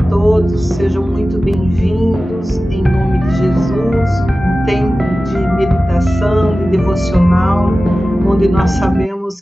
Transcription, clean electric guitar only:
Already playing: C4
0.01 F3
0.36 F4
0.72 C4
1.08 F4
1.43 C4
1.79 A4
2.15 F4
2.50 A4
2.86 C3
3.04 C4
3.22 E4
3.39 A#4
3.57 G3
3.75 E4
3.93 A#4
4.11 E4
4.28 C3
4.46 C4
4.64 E4
4.82 A#4
5.00 G3
5.17 E4
5.35 A#4
5.53 E4
5.71 F3
5.89 C4
6.06 F4
6.25 A4
6.42 G3
6.60 F4
6.78 A4
6.96 F4
7.14 F3
7.31 C4
7.49 F4
7.67 A4
7.85 G3
8.03 F4
8.22 A4
8.39 F4
8.57 C3
8.75 C4
8.93 E4

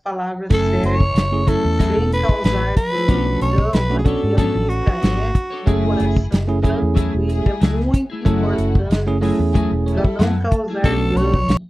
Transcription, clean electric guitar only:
0.50 F#3 A3 E4 G#4
0.67 muted clean electric guitar stroke
0.82 muted clean electric guitar stroke
1.14 muted clean electric guitar stroke
1.46 F#3 A3 E4 G#4
1.64 muted clean electric guitar stroke
1.79 F#3 A3 E4 G#4
1.97 muted clean electric guitar stroke
2.12 muted clean electric guitar stroke
2.44 F#3 A3 E4 G#4
2.61 muted clean electric guitar stroke
2.77 muted clean electric guitar stroke
2.93 A3 E4 G#4
3.08 B3 D4 A4 C#5
3.26 muted clean electric guitar stroke
3.41 muted clean electric guitar stroke
3.73 muted clean electric guitar stroke
4.05 B3 D4 A4 C#5
4.22 muted clean electric guitar stroke
4.37 B3 D4 A4 C#5
4.55 muted clean electric guitar stroke
4.70 muted clean electric guitar stroke
5.01 B3 D4 A4 C#5
5.19 muted clean electric guitar stroke
5.34 muted clean electric guitar stroke
5.50 D4 A4 C#5
5.66 F#3 A3 E4 G#4
5.84 muted clean electric guitar stroke
5.99 muted clean electric guitar stroke
6.31 muted clean electric guitar stroke
6.63 F#3 A3 E4 G#4
6.80 muted clean electric guitar stroke
6.95 F#3 A3 E4 G#4
7.13 muted clean electric guitar stroke
7.28 muted clean electric guitar stroke
7.60 F#3 A3 E4 G#4
7.78 muted clean electric guitar stroke
7.93 muted clean electric guitar stroke
8.10 A3 E4 G#4
8.25 F#3 A3 E4 G#4
8.42 muted clean electric guitar stroke
8.57 muted clean electric guitar stroke
8.90 muted clean electric guitar stroke
9.22 F#3 A3 E4 G#4
9.39 muted clean electric guitar stroke
9.54 F#3 A3 E4 G#4
9.87 muted clean electric guitar stroke
10.19 F#3 A3 E4 G#4
10.36 muted clean electric guitar stroke
10.52 muted clean electric guitar stroke
10.68 A3 E4 G#4
10.84 B3 D4 A4 C#5
11.01 muted clean electric guitar stroke
11.16 muted clean electric guitar stroke
11.48 muted clean electric guitar stroke

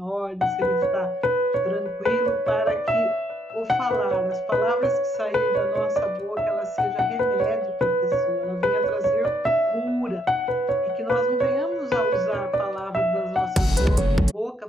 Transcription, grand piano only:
0.41 F#5
0.62 B4
0.82 C#5
1.23 B4
1.54 C#5
2.05 B4
2.26 C#5
2.46 C#5
2.67 D5
2.88 E5
3.70 F#5
3.90 B4
4.11 C#5
4.52 B4
4.83 C#5
5.34 B4
5.55 C#5
5.75 C#5
5.96 D5
6.37 E5
6.78 F#5
6.99 F#5
7.19 B4
7.40 C#5
7.81 B4
8.12 C#5
8.63 B4
8.84 C#5
9.04 C#5
9.25 D5
9.45 E5
10.27 F#5
10.48 B4
10.69 C#5
11.10 B4
11.40 C#5
11.92 B4
12.12 C#5
12.33 C#5
12.53 D5
12.95 E5
13.36 F#5
13.56 F#5
13.77 B4
13.97 C#5

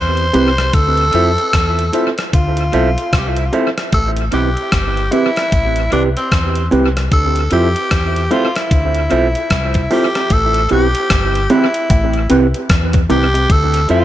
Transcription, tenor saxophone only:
Already playing: C5
0.74 A4
2.35 F4
3.19 G4
3.29 F4
3.39 E4
3.46 F4
3.94 A4
4.34 G4
5.13 E4
5.93 D4
6.17 C4
7.13 A4
7.53 G4
8.32 F4
8.56 E4
9.93 G4
10.33 A4
10.72 G4
11.51 E4
13.11 G4
13.52 A4
13.91 F4

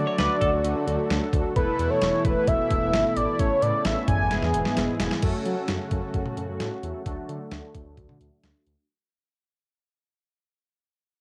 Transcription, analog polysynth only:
Already playing: A3 D4 F#4 A4
1.56 A3 B3 E4 A4
3.39 A3 C#4 E4 A4
4.31 G#3 B3 E4 G#4
5.22 A3 C#4 F#4 A4
7.06 A3 D4 F#4 A4

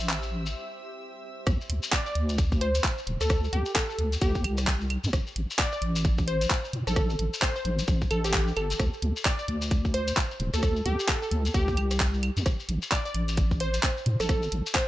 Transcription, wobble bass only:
Already playing: A1
1.47 D2
1.70 D2
2.15 D2
3.07 D1
3.21 D2
3.53 D2
3.99 D2
4.22 D2
4.44 C2
5.04 F2
5.13 A1
5.36 A1
5.82 A1
6.73 A2
6.87 A1
7.19 A1
7.65 A1
7.88 A1
8.11 A1
8.57 G1
8.80 D2
9.02 D2
9.48 D2
10.40 D1
10.54 D2
10.86 D2
11.31 D2
11.54 D2
11.77 C2
12.37 F2
12.46 A1
12.69 A1
13.15 A1
14.06 A2
14.20 A1
14.52 A1

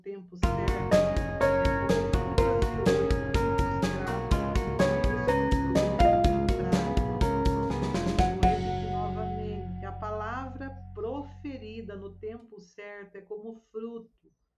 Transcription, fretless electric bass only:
0.44 F#1
0.80 F#1
0.92 F#1
1.17 F1
1.41 F#1
1.65 F#1
1.90 F#1
2.13 F1
2.38 F#1
2.74 F#1
2.86 F#1
3.10 F1
3.34 F#1
3.59 F#1
3.83 F#1
4.07 B1
4.31 C#2
4.67 C#2
4.79 C#2
5.04 B1
5.27 C#2
5.52 C#2
5.76 C#2
6.00 B1
6.24 C#2
6.60 C#2
6.72 C#2
6.97 B1
7.21 C#2
7.46 C#2
7.69 C#2
7.94 F1
8.19 F#1
8.43 F#1

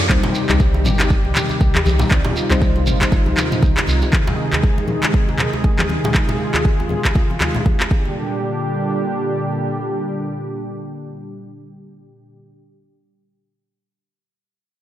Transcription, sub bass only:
0.10 C2
0.49 C2
0.85 G1
1.25 C2
1.61 C2
1.86 C2
2.11 C2
2.51 C2
2.87 G1
3.27 C2
3.63 C2
3.88 C2

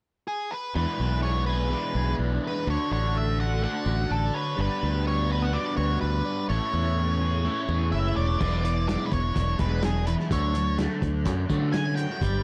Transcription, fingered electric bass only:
0.75 E2
1.00 B1
1.95 B1
2.19 B1
2.67 D2
2.91 A1
3.86 A1
4.11 A1
4.58 G1
4.83 D2
5.77 D2
6.02 D2
6.50 A1
6.73 E2
7.69 E2
7.93 F#1
8.17 E1
8.41 E1
9.12 E1
9.36 E1
9.59 E1
10.31 D2
11.02 D2
11.26 F#2
11.50 D3
12.21 G1

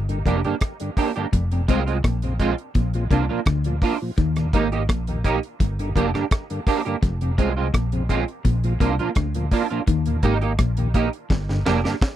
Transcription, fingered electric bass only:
Already playing: G1
0.26 F1
1.34 F1
1.69 C2
2.05 A#1
2.76 A#1
3.11 C2
3.47 D2
4.18 D#2
4.54 G#1
4.90 A#1
5.61 G1
5.96 F1
7.03 F1
7.39 C2
7.75 A#1
8.46 A#1
8.81 C2
9.17 D2
9.88 D#2
10.24 G#1
10.59 A#1
11.31 G1
11.67 F1

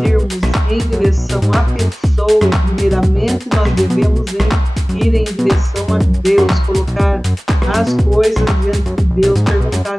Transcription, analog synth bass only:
Already playing: B2
0.43 B1
0.80 F#2
0.92 F#2
1.17 B1
1.29 B1
1.42 G#2
1.67 B2
1.79 F#2
2.41 F#2
2.78 B1
2.91 B1
3.03 B1
3.16 B1
3.28 F#2
3.65 B2
3.77 F#2
3.90 B2
4.39 B1
4.76 F#2
4.89 F#2
5.14 B1
5.39 B2
5.51 B1
5.76 F#2
5.88 F#2
6.38 F#2
6.75 B1
6.87 B1
7.00 B1
7.12 B1
7.24 F#2
7.62 B2
7.74 F#2
7.87 B2
8.36 B1
8.73 F#2
8.86 F#2
9.11 B1
9.23 B1
9.35 G#2
9.60 B2
9.72 F#2

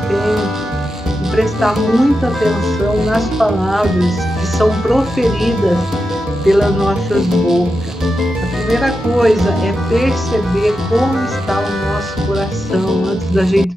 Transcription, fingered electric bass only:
0.02 G2
0.72 D2
1.06 D2
1.41 A2
2.10 E2
2.45 E2
2.80 B1
3.49 F#2
3.84 F#2
4.19 E2
4.88 B1
5.23 B1
5.57 G2
6.27 D2
6.62 D2
6.96 A2
7.66 E2
8.00 E2
8.35 B1
9.04 F#2
9.39 F#2
9.74 E2
10.43 B1
10.78 F#2
11.13 G2
11.82 D2
12.17 D2
12.52 A2
13.22 E2
13.56 E2

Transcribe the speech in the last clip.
tempo e prestar muita atenção nas palavras que são proferidas pelas nossas bocas. A primeira coisa é perceber como está o nosso coração antes da gente